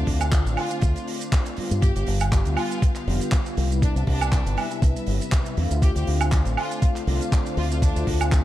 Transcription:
Already playing: D3 A3 C4 D4 F4 C5 F5
0.07 D2, kick, open hi-hat
0.21 closed hi-hat, high woodblock, shaker
0.32 kick, clap, closed hi-hat, shaker
0.46 A1, closed hi-hat, shaker
0.57 F4, open hi-hat, high woodblock
0.70 D3 A3 C4 F4, closed hi-hat, shaker
0.81 D2, kick, closed hi-hat, shaker
0.96 closed hi-hat, shaker
1.07 open hi-hat
1.21 closed hi-hat, shaker
1.32 kick, clap, closed hi-hat, shaker
1.46 closed hi-hat, shaker
1.57 D3 G3 B3 F4, muted fingered electric bass stroke, open hi-hat
1.71 G2, closed hi-hat, shaker
1.82 B3 G4 F5, kick, closed hi-hat, shaker
1.96 G1 G4, closed hi-hat, shaker
2.07 G1, open hi-hat
2.20 closed hi-hat, high woodblock, shaker
2.32 kick, clap, closed hi-hat, shaker
2.45 D2, closed hi-hat, shaker
2.57 F4, open hi-hat, high woodblock
2.71 closed hi-hat, shaker
2.82 kick, closed hi-hat, shaker
2.95 clap, closed hi-hat, shaker
3.06 F1 D3 G3 B3 F4, open hi-hat
3.21 closed hi-hat, shaker
3.32 kick, clap, closed hi-hat, shaker
3.46 closed hi-hat, shaker
3.57 C2, open hi-hat
3.70 C3 G3 B3 E4, closed hi-hat, shaker
3.82 D4 B4 E5, kick, closed hi-hat, shaker
3.96 C2 D4, closed hi-hat, shaker
4.07 C2 D4, kick, open hi-hat
4.21 closed hi-hat, high woodblock, shaker
4.32 kick, clap, closed hi-hat, shaker
4.46 G1, closed hi-hat, shaker
4.57 open hi-hat, high woodblock
4.70 C3 G3 B3 E4, closed hi-hat, shaker
4.82 C2, kick, closed hi-hat, shaker
4.96 closed hi-hat, shaker
5.07 G1, open hi-hat
5.21 closed hi-hat, shaker
5.32 kick, clap, closed hi-hat, shaker
5.46 closed hi-hat, shaker
5.57 E2 D3 A3 C4 F4, open hi-hat
5.71 D2, closed hi-hat, shaker
5.82 D4 G4 C5 F5, kick, closed hi-hat, shaker
5.96 D2 G4, closed hi-hat, shaker
6.07 D2, open hi-hat
6.21 closed hi-hat, high woodblock, shaker
6.31 kick, clap, closed hi-hat, shaker
6.45 A1, closed hi-hat, shaker
6.57 F4, open hi-hat, high woodblock
6.71 closed hi-hat, shaker
6.82 kick, closed hi-hat, shaker
6.96 clap, closed hi-hat, shaker
7.06 C2 D3 A3 C4 F4, open hi-hat
7.21 closed hi-hat, shaker
7.32 kick, clap, closed hi-hat, shaker
7.46 closed hi-hat, shaker
7.57 D2 F4, open hi-hat
7.70 D3 A3 C4 F4, closed hi-hat, shaker
7.81 D4, kick, closed hi-hat, shaker
7.96 D2, closed hi-hat, shaker
8.07 D2, kick, open hi-hat
8.21 closed hi-hat, high woodblock, shaker
8.32 kick, clap, closed hi-hat, shaker

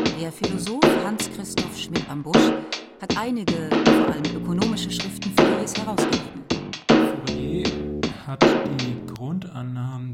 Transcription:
0.06 kick, closed hi-hat
0.44 A#1, kick, closed hi-hat
0.66 closed hi-hat
0.82 snare, closed hi-hat
1.19 F1, closed hi-hat
1.58 kick, closed hi-hat
1.96 kick, closed hi-hat
2.34 snare, closed hi-hat
2.72 closed hi-hat
3.10 kick, closed hi-hat
3.48 D#1, kick, closed hi-hat
3.71 snare
3.86 snare, closed hi-hat
4.08 kick
4.24 A#1, closed hi-hat
4.62 kick, closed hi-hat
4.99 D#1, closed hi-hat
5.22 closed hi-hat
5.37 snare, closed hi-hat
5.75 D#1, closed hi-hat
5.98 snare
6.13 kick, closed hi-hat
6.50 G1, kick, closed hi-hat
6.73 closed hi-hat
6.89 snare, closed hi-hat
7.27 D2, closed hi-hat
7.65 kick, closed hi-hat
8.03 kick, closed hi-hat
8.41 snare, closed hi-hat
8.64 F1
8.79 closed hi-hat

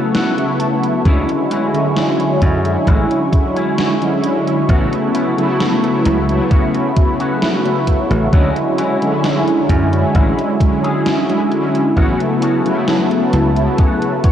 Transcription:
Already playing: C#3 F#3 A3 B3 C#4 E4 F#4 B4 E5 A5 C#6
0.14 F#5, snare, closed hi-hat
0.37 C#3 F#3 A3 B3 E4, closed hi-hat
0.60 A5, closed hi-hat
0.83 closed hi-hat
1.04 D2 D3 F#3 G#3 C#4 E4 F#4 E5 G#5, kick, closed hi-hat
1.29 closed hi-hat
1.50 G#3 C#4 E4 F#4, closed hi-hat
1.73 D3 F#3 G#3 C#4 E4, closed hi-hat
1.97 snare, closed hi-hat
2.20 muted clean electric guitar stroke, closed hi-hat
2.42 F#2, kick, closed hi-hat
2.64 D3 F#3 G#3 C#4 E4, closed hi-hat
2.87 A1 G#3 C#4 E4 F#4, kick, closed hi-hat
3.11 closed hi-hat
3.31 D3 F#3 G#3 C#4 E4, kick, closed hi-hat
3.55 G#3 C#4 E4 G#4, closed hi-hat
3.78 snare, closed hi-hat
4.01 D3 F#3 G#3 C#4 E4, closed hi-hat
4.24 closed hi-hat
4.47 closed hi-hat
4.68 A1 C#3 F#3 A3 B3 C#4 E4 F#4 B4 A5, kick, closed hi-hat
4.93 closed hi-hat
5.14 B3 C#4 E4, closed hi-hat
5.37 C#3 F#3 A3 B3 E4, closed hi-hat
5.60 snare, closed hi-hat
5.82 muted clean electric guitar stroke, closed hi-hat
6.05 C#2, closed hi-hat
6.28 C#3 F#3 A3 B3 E4, closed hi-hat
6.50 B3 C#4 F#4 B5, kick, closed hi-hat
6.74 closed hi-hat
6.95 C#3 F#3 A3 B3 E4, kick, closed hi-hat
7.19 B3 C#4 F#4, closed hi-hat
7.42 snare, closed hi-hat
7.64 C#3 F#3 A3 B3 E4, closed hi-hat
7.87 kick, closed hi-hat
8.10 A1, closed hi-hat
8.32 D2 D3 F#3 G#3 C#4 E4 F#4 E5 G#5, kick, closed hi-hat
8.56 closed hi-hat
8.78 G#3 C#4 E4 F#4, closed hi-hat
9.01 D3 F#3 G#3 C#4 E4, closed hi-hat
9.24 snare, closed hi-hat
9.47 muted clean electric guitar stroke, closed hi-hat
9.69 F#2, kick, closed hi-hat
9.92 D3 F#3 G#3 C#4 E4, closed hi-hat
10.14 A1 G#3 C#4 E4 F#4, kick, closed hi-hat
10.39 closed hi-hat
10.59 D3 F#3 G#3 C#4 E4, kick, closed hi-hat
10.83 G#3 C#4 E4 G#4, closed hi-hat
11.06 snare, closed hi-hat
11.28 D3 F#3 G#3 C#4 E4, closed hi-hat
11.52 closed hi-hat
11.75 closed hi-hat
11.96 A1 C#3 F#3 A3 B3 C#4 E4 F#4 B4 A5, kick, closed hi-hat
12.20 closed hi-hat
12.42 B3 C#4 F#4, closed hi-hat
12.65 C#3 F#3 A3 B3 E4, closed hi-hat
12.88 snare, closed hi-hat
13.11 muted clean electric guitar stroke, closed hi-hat
13.33 C#2, closed hi-hat
13.55 C#3 F#3 A3 B3 E4, closed hi-hat
13.78 B3 C#4 F#4, kick, closed hi-hat
14.02 closed hi-hat
14.23 C#3 F#3 A3 B3 E4 C#5, kick, closed hi-hat

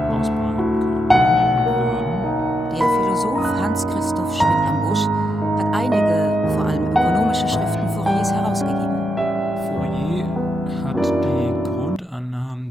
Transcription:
Already playing: D2 E5
0.09 A3
0.58 E4 F#4
1.10 B1 F#5
1.66 A#3
2.24 D#4
2.81 A#3 B5
3.35 F#2 A#5 D#6
3.42 D#6 F#6
3.89 D#4
4.40 G#1 A#5
4.91 G#3
5.42 D#4
5.92 G#3 D#5
6.44 D#2
6.96 B3 F#5
7.52 A1
8.06 G3 G5
8.61 C#4
9.17 G3 E5
9.76 E2
10.36 B3
10.94 F#2 F#3 A#3 D4 E4 D5

